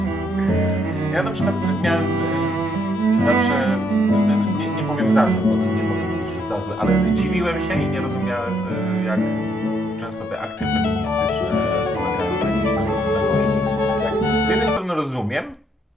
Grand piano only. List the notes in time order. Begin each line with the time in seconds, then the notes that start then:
Already playing: E2 B3 G4 E5
0.48 F#2 A3 A4 D#5
1.39 G2 B3 E4 E5
1.83 G2 B3 E4 E5
3.19 G2 B3 E4 D5
4.09 G#2 B3 E4 D5
4.99 A2 A3 E4 C#5
5.43 A2 A3 E4 C#5
6.82 D2 A3 D4 D5
7.74 G2 B3 D4 D5
8.68 A2 A3 D4 D5
9.16 A2 A3 D4 D5
9.62 A2 A3 E4 C#5
10.61 D2
10.73 A3
10.85 A4
10.96 F#5
11.06 A5
11.18 F#5
11.29 A4
11.41 F#4
11.52 A2
11.64 A3
11.74 A4
11.86 F#5
11.97 A5
12.07 F#5
12.20 A4
12.30 F#4
12.43 C#2
12.53 A3
12.64 A4
12.76 G5
12.87 A5
12.97 G5
13.09 A4
13.21 G4
13.33 C#2
13.44 A3
13.55 A4
13.66 G5
13.78 A5
13.89 G5
13.98 A4
14.11 G4
14.21 D2
14.32 A3
14.44 A4
14.54 F#5
14.65 A5